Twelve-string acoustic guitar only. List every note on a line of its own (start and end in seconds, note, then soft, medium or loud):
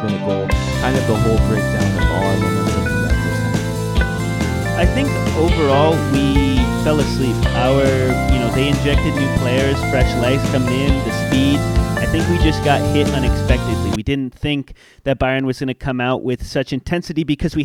0.08 0.30 G2 medium
0.08 0.30 D3 medium
0.08 0.30 G3 medium
0.08 0.30 B3 medium
0.08 0.28 D4 medium
0.08 0.28 G4 medium
0.29 0.49 G3 soft
0.29 0.51 B3 medium
0.29 0.50 D4 medium
0.29 0.51 G4 medium
0.50 0.72 C3 medium
0.50 0.72 G3 medium
0.50 0.73 D4 medium
0.50 0.71 E4 medium
0.50 0.69 G4 medium
0.70 0.93 D4 soft
0.70 0.94 E4 soft
0.70 0.93 G4 soft
0.92 1.15 G3 medium
0.92 1.15 D4 medium
0.92 1.14 E4 medium
0.92 1.13 G4 medium
1.14 1.36 D4 soft
1.14 1.36 E4 soft
1.14 1.36 G4 medium
1.36 1.58 C3 medium
1.36 1.59 G3 medium
1.36 1.58 D4 medium
1.36 1.57 E4 medium
1.36 1.55 G4 medium
1.57 1.79 D4 soft
1.57 1.80 E4 soft
1.57 1.79 G4 medium
1.80 2.02 G3 medium
1.80 2.02 D4 medium
1.80 2.01 E4 medium
1.80 2.01 G4 medium
2.01 2.22 A3 soft
2.01 2.23 C4 soft
2.01 2.23 E4 soft
2.01 2.23 B4 soft
2.22 2.44 A2 medium
2.22 2.44 E3 medium
2.22 2.45 A3 medium
2.22 2.45 C4 medium
2.22 2.44 E4 medium
2.22 2.43 B4 medium
2.44 2.63 A3 soft
2.44 2.64 C4 soft
2.44 2.65 E4 soft
2.44 2.66 B4 medium
2.64 2.87 A3 medium
2.64 2.87 C4 medium
2.64 2.87 E4 medium
2.64 2.86 B4 medium
2.87 3.11 A3 soft
2.87 3.10 C4 soft
2.87 3.10 E4 soft
2.87 3.09 B4 medium
3.11 3.32 A2 medium
3.11 3.32 E3 medium
3.11 3.32 A3 medium
3.11 3.32 C4 medium
3.11 3.30 E4 medium
3.11 3.29 B4 medium
3.30 3.52 A3 soft
3.30 3.53 C4 soft
3.30 3.53 E4 soft
3.30 3.52 B4 medium
3.53 3.75 A3 medium
3.53 3.75 C4 medium
3.53 3.76 E4 medium
3.53 3.75 B4 medium
3.77 3.95 A3 soft
3.77 3.96 C4 soft
3.77 3.98 E4 medium
3.77 3.97 B4 medium
3.96 4.18 A3 medium
3.96 4.18 C4 medium
3.96 4.18 F4 medium
3.96 4.16 G4 medium
4.17 4.40 C4 soft
4.17 4.40 F4 medium
4.17 4.39 G4 soft
4.39 4.61 A3 medium
4.39 4.62 C4 medium
4.39 4.62 F4 medium
4.39 4.61 G4 medium
4.62 4.84 C4 soft
4.62 4.84 F4 medium
4.62 4.83 G4 medium
4.85 5.06 A3 medium
4.85 5.06 C4 medium
4.85 5.06 F4 medium
4.85 5.04 G4 medium
5.05 5.26 C4 soft
5.05 5.27 F4 medium
5.05 5.27 G4 medium
5.26 5.48 A3 medium
5.26 5.49 C4 medium
5.26 5.49 F4 medium
5.26 5.48 G4 medium
5.48 5.68 G3 soft
5.48 5.69 D4 soft
5.48 5.69 G4 soft
5.48 5.70 A4 medium
5.69 5.91 G2 medium
5.69 5.91 D3 medium
5.69 5.91 G3 medium
5.69 5.92 D4 medium
5.69 5.91 G4 medium
5.69 5.90 A4 medium
5.91 6.11 G3 soft
5.91 6.13 D4 soft
5.91 6.13 G4 soft
5.91 6.13 A4 medium
6.12 6.34 G3 medium
6.12 6.35 D4 medium
6.12 6.36 G4 medium
6.12 6.34 A4 medium
6.36 6.56 G3 soft
6.36 6.57 D4 soft
6.36 6.57 G4 medium
6.36 6.57 A4 medium
6.56 6.78 A#3 medium
6.56 6.78 C4 medium
6.56 6.79 F4 medium
6.56 6.78 A#4 medium
6.79 7.01 F4 soft
6.79 7.00 A#4 medium
6.83 7.02 C4 soft
7.02 7.22 A#3 medium
7.02 7.23 C4 medium
7.02 7.22 F4 medium
7.02 7.21 A#4 medium
7.22 7.44 C4 medium
7.22 7.44 F4 medium
7.22 7.43 A#4 medium
7.44 7.65 C3 medium
7.44 7.65 E3 medium
7.44 7.66 G3 medium
7.44 7.66 C4 medium
7.44 7.65 D4 medium
7.44 7.64 G4 medium
7.65 7.85 G3 soft
7.65 7.87 C4 soft
7.65 7.87 D4 soft
7.65 7.86 G4 medium
7.86 8.08 G3 medium
7.86 8.09 C4 medium
7.86 8.09 D4 medium
7.86 8.07 G4 medium
8.08 8.31 G3 soft
8.08 8.30 C4 soft
8.08 8.31 D4 medium
8.08 8.30 G4 medium
8.30 8.52 C3 medium
8.30 8.52 E3 medium
8.30 8.52 G3 medium
8.30 8.52 C4 medium
8.30 8.52 D4 medium
8.30 8.52 G4 medium
8.53 8.72 G3 soft
8.53 8.73 C4 soft
8.53 8.74 D4 soft
8.53 8.74 G4 medium
8.74 8.95 G3 medium
8.74 8.95 C4 medium
8.74 8.96 D4 medium
8.74 8.94 G4 medium
8.94 9.15 A3 soft
8.94 9.16 C4 soft
8.94 9.16 E4 soft
8.94 9.16 B4 soft
9.15 9.37 A2 medium
9.15 9.38 E3 medium
9.15 9.37 A3 medium
9.15 9.36 C4 medium
9.15 9.35 E4 medium
9.15 9.34 B4 medium
9.35 9.57 A3 soft
9.35 9.57 C4 soft
9.35 9.58 E4 medium
9.35 9.58 B4 medium
9.58 9.80 A3 medium
9.58 9.80 C4 medium
9.58 9.78 E4 medium
9.58 9.77 B4 medium
9.78 10.01 A3 soft
9.78 10.01 C4 medium
9.78 10.01 E4 medium
9.78 10.01 B4 medium
10.01 10.23 A2 medium
10.01 10.24 E3 medium
10.01 10.24 A3 medium
10.01 10.24 C4 medium
10.01 10.23 E4 medium
10.01 10.22 B4 medium
10.23 10.43 A3 soft
10.23 10.44 C4 soft
10.23 10.45 E4 medium
10.23 10.45 B4 medium
10.44 10.67 A3 medium
10.44 10.67 C4 medium
10.44 10.67 E4 medium
10.44 10.66 B4 medium
10.67 10.86 A3 soft
10.67 10.87 C4 soft
10.67 10.89 E4 medium
10.67 10.89 B4 medium
10.87 11.10 A3 medium
10.87 11.10 C4 medium
10.87 11.10 F4 medium
10.87 11.09 G4 medium
11.10 11.31 C4 soft
11.10 11.32 F4 soft
11.10 11.32 G4 medium
11.30 11.53 A3 medium
11.30 11.54 C4 medium
11.30 11.53 F4 medium
11.30 11.51 G4 medium
11.52 11.75 C4 soft
11.52 11.75 F4 medium
11.52 11.75 G4 soft
11.75 11.97 A3 medium
11.75 11.98 C4 medium
11.75 11.97 F4 medium
11.75 11.97 G4 medium
11.98 12.18 C4 soft
11.98 12.19 F4 medium
11.98 12.19 G4 medium
12.18 12.40 A3 medium
12.18 12.41 C4 medium
12.18 12.41 F4 medium
12.18 12.40 G4 medium
12.41 12.62 G3 soft
12.41 12.63 D4 soft
12.41 12.62 G4 medium
12.41 12.62 A4 medium
12.63 12.84 G2 medium
12.63 12.84 D3 medium
12.63 12.84 G3 medium
12.63 12.84 D4 medium
12.63 12.84 G4 medium
12.63 12.82 A4 medium
12.83 13.03 G3 medium
12.83 13.04 D4 medium
12.83 13.05 G4 medium
12.83 13.05 A4 medium
13.04 13.26 G3 medium
13.04 13.27 D4 medium
13.04 13.25 G4 medium
13.04 13.24 A4 medium
13.25 13.47 G3 soft
13.25 13.48 D4 medium
13.25 13.48 G4 medium
13.25 13.48 A4 medium
13.47 13.69 A#3 medium
13.47 13.70 C4 medium
13.47 13.69 F4 medium
13.47 13.66 A#4 loud
13.68 13.90 C4 medium
13.68 13.91 F4 medium
13.68 13.90 A#4 medium
13.88 13.96 F3 medium
13.88 13.96 B3 medium
13.88 13.96 D4 medium
13.88 13.96 B4 medium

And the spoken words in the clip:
minute goal, kind of the whole breakdown of our momentum from that first half? I think overall we fell asleep. Our, you know, they injected new players, fresh legs coming in, the speed. I think we just got hit unexpectedly. We didn't think that Bayern was going to come out with such intensity because we